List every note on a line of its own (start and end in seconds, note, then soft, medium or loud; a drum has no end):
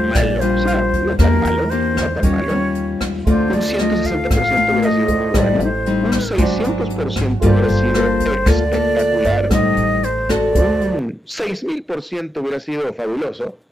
0.00 0.11 D#2 medium
0.00 0.13 D#3 soft
0.00 0.37 G3 soft
0.00 0.38 D4 soft
0.00 0.38 F4 medium
0.00 0.16 C5 medium
0.14 0.89 A#1 medium
0.14 1.17 A#2 soft
0.14 0.42 D5 medium
0.14 kick medium
0.14 cross-stick medium
0.14 closed hi-hat medium
0.40 1.15 G3 medium
0.40 1.15 D4 soft
0.40 1.16 F4 medium
0.40 1.17 C5 medium
0.40 closed hi-hat soft
0.67 closed hi-hat soft
0.93 1.17 D#2 medium
0.93 kick soft
0.93 closed hi-hat soft
1.18 1.43 E2 medium
1.18 2.21 E3 soft
1.18 1.53 A#3 soft
1.18 1.53 D4 medium
1.18 1.53 G4 medium
1.18 1.72 A#4 medium
1.18 kick soft
1.18 cross-stick soft
1.18 closed hi-hat medium
1.45 2.19 E2 medium
1.45 closed hi-hat soft
1.70 2.06 A#3 soft
1.70 2.06 D4 medium
1.70 2.06 G4 medium
1.70 2.25 C5 medium
1.70 closed hi-hat soft
1.97 kick soft
1.97 cross-stick medium
1.97 closed hi-hat soft
2.23 2.97 D#2 medium
2.23 3.24 D#3 soft
2.23 2.38 G3 soft
2.23 2.39 C#4 soft
2.23 2.39 F4 soft
2.23 3.01 C#5 medium
2.23 kick medium
2.23 closed hi-hat medium
2.49 3.23 G3 soft
2.49 3.23 C#4 soft
2.49 3.23 F4 soft
2.49 closed hi-hat soft
2.75 closed hi-hat soft
3.01 3.25 D#2 medium
3.01 kick soft
3.01 cross-stick medium
3.01 closed hi-hat soft
3.25 3.51 D2 medium
3.25 4.28 D3 soft
3.25 3.75 A3 medium
3.25 3.75 C4 soft
3.25 5.04 F4 soft
3.25 3.75 F4 medium
3.25 5.05 A4 soft
3.25 3.55 C5 medium
3.25 kick soft
3.25 closed hi-hat soft
3.29 5.06 C5 soft
3.29 5.07 D5 soft
3.53 4.27 D2 medium
3.53 3.81 D5 medium
3.53 closed hi-hat soft
3.79 4.53 A3 soft
3.79 4.53 C4 soft
3.79 4.53 F4 medium
3.79 4.08 D#5 medium
3.79 cross-stick soft
3.79 closed hi-hat soft
4.04 4.31 F5 medium
4.04 kick soft
4.04 closed hi-hat soft
4.31 5.04 A1 medium
4.31 5.32 A2 soft
4.31 4.86 F5 loud
4.31 kick medium
4.31 cross-stick medium
4.31 closed hi-hat medium
4.56 5.30 A3 soft
4.56 5.31 C4 soft
4.56 5.31 F4 medium
4.56 closed hi-hat soft
4.82 5.38 D#5 medium
4.82 closed hi-hat soft
5.08 5.33 D2 medium
5.08 5.34 F4 soft
5.08 5.32 A4 soft
5.08 5.34 C5 soft
5.08 5.35 D5 soft
5.08 kick soft
5.08 closed hi-hat soft
5.32 5.58 A1 medium
5.32 6.36 A2 soft
5.32 5.68 G3 medium
5.32 5.68 C4 soft
5.32 5.68 D#4 soft
5.32 6.35 G4 soft
5.32 6.36 A4 soft
5.32 6.37 C5 soft
5.32 kick medium
5.32 cross-stick medium
5.32 closed hi-hat medium
5.36 5.61 D5 medium
5.36 6.38 D#5 soft
5.60 6.34 A1 medium
5.60 closed hi-hat soft
5.64 6.36 C5 medium
5.86 6.21 G3 medium
5.86 6.22 C4 medium
5.86 6.22 D#4 medium
5.86 closed hi-hat soft
6.12 kick soft
6.12 cross-stick medium
6.12 closed hi-hat soft
6.38 7.12 G#1 medium
6.38 7.40 G#2 medium
6.38 6.60 F#3 soft
6.38 6.60 C4 soft
6.38 6.60 D4 medium
6.38 7.40 F#4 medium
6.38 7.41 C5 soft
6.38 7.42 D5 medium
6.38 kick medium
6.38 closed hi-hat medium
6.64 7.38 F#3 soft
6.64 7.39 C4 medium
6.64 7.39 D4 medium
6.64 closed hi-hat soft
6.90 closed hi-hat soft
7.16 7.40 G#1 medium
7.16 kick soft
7.16 cross-stick soft
7.16 closed hi-hat soft
7.40 7.66 G1 medium
7.40 8.44 G3 medium
7.40 7.90 A#3 soft
7.40 9.45 F4 soft
7.40 7.90 F4 soft
7.40 9.46 A4 soft
7.40 7.91 A4 medium
7.40 kick medium
7.40 closed hi-hat soft
7.44 8.50 C5 medium
7.44 9.48 D5 soft
7.68 8.43 G1 medium
7.68 closed hi-hat soft
7.94 8.28 A#3 soft
7.94 8.28 F4 soft
7.94 8.29 A4 medium
7.94 cross-stick medium
7.94 closed hi-hat soft
8.20 kick soft
8.20 closed hi-hat soft
8.46 9.20 D2 medium
8.46 9.48 D3 soft
8.46 8.62 A#3 soft
8.46 8.62 F4 medium
8.46 8.62 A4 medium
8.46 9.52 D5 medium
8.46 kick medium
8.46 cross-stick medium
8.46 closed hi-hat medium
8.72 9.47 A#3 medium
8.72 9.47 F4 soft
8.72 9.47 A4 medium
8.72 closed hi-hat soft
8.99 closed hi-hat soft
9.24 9.49 G1 medium
9.24 kick soft
9.24 closed hi-hat soft
9.47 9.75 A1 medium
9.47 10.52 A2 soft
9.47 10.03 G3 soft
9.47 10.51 G4 soft
9.47 10.52 A4 soft
9.47 kick medium
9.47 cross-stick medium
9.47 closed hi-hat medium
9.52 10.03 C4 medium
9.52 10.03 D#4 medium
9.52 10.53 C5 soft
9.52 10.06 D#5 medium
9.52 10.54 D#5 soft
9.77 10.51 A1 medium
9.77 closed hi-hat soft
10.03 10.32 C5 medium
10.03 closed hi-hat soft
10.29 10.99 C4 medium
10.29 10.99 F#4 medium
10.29 10.99 A4 medium
10.29 10.99 D5 medium
10.29 kick soft
10.29 cross-stick medium
10.29 closed hi-hat soft
10.52 10.99 D2 medium
10.52 10.99 D3 soft
10.52 10.99 F#4 soft
10.52 10.99 A4 soft
10.52 10.99 C5 soft
10.52 kick medium
10.52 closed hi-hat medium
10.58 10.99 D5 soft
10.81 closed hi-hat soft